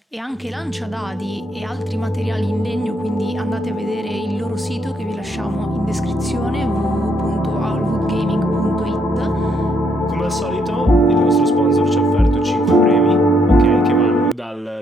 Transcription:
0.31 5.22 G2 medium
0.31 14.32 F3 medium
0.31 5.22 B3 medium
0.31 5.22 A4 medium
0.31 shaker soft
0.66 shaker medium
0.84 shaker soft
0.99 shaker soft
1.32 shaker medium
1.50 shaker soft
1.64 shaker soft
1.98 shaker medium
2.16 shaker soft
2.31 shaker soft
2.64 shaker medium
2.82 shaker soft
2.98 shaker soft
3.30 shaker medium
3.49 shaker soft
3.63 shaker soft
3.96 shaker medium
4.14 shaker soft
4.29 shaker soft
4.62 shaker medium
4.80 shaker soft
4.94 shaker soft
5.27 10.83 D2 medium
5.27 10.83 A2 medium
5.27 10.83 C4 medium
5.27 10.83 E4 medium
5.27 7.88 G4 medium
5.27 shaker medium
5.46 shaker soft
5.61 shaker soft
5.93 shaker medium
6.11 shaker soft
6.26 shaker soft
6.59 shaker medium
6.77 shaker soft
6.92 shaker soft
7.25 shaker medium
7.43 shaker soft
7.58 shaker soft
7.91 14.32 A4 medium
7.91 shaker medium
8.09 shaker soft
8.24 shaker soft
8.57 shaker medium
8.75 shaker soft
8.90 shaker soft
9.23 shaker medium
9.41 shaker soft
9.56 shaker soft
9.90 shaker medium
10.07 shaker soft
10.22 shaker soft
10.55 shaker medium
10.74 shaker soft
10.85 14.32 G2 medium
10.85 12.65 A3 medium
10.85 12.65 B3 medium
10.85 14.32 B3 medium
10.85 12.66 D4 medium
10.85 12.67 F4 medium
10.85 kick loud
10.85 shaker soft
11.21 shaker medium
11.39 shaker soft
11.54 shaker soft
11.87 shaker medium
12.05 shaker soft
12.19 kick loud
12.19 shaker soft
12.53 shaker medium
12.68 13.46 A3 medium
12.68 13.47 B3 medium
12.68 13.47 D4 medium
12.68 13.48 F4 medium
12.68 shaker soft
12.86 shaker soft
13.19 shaker medium
13.37 shaker soft
13.49 14.32 A3 medium
13.49 14.32 B3 medium
13.49 14.32 D4 medium
13.49 14.32 F4 medium
13.49 kick loud
13.49 shaker soft
13.84 shaker medium
14.03 shaker soft
14.17 shaker soft

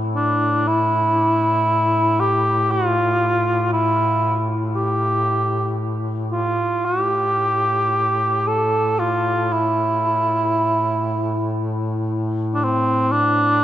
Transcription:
0.00 6.70 A2 soft
0.16 0.69 D4 medium
0.68 2.22 E4 medium
2.20 2.73 G4 medium
2.72 3.73 F4 medium
3.73 4.45 E4 medium
4.76 5.75 G4 medium
6.32 6.87 F4 medium
6.85 13.64 A2 soft
6.85 8.49 G4 medium
8.48 9.01 A4 medium
8.99 9.54 F4 medium
9.53 11.59 E4 medium
12.55 12.65 D4 medium
12.64 13.13 C4 medium
13.12 13.64 D4 loud

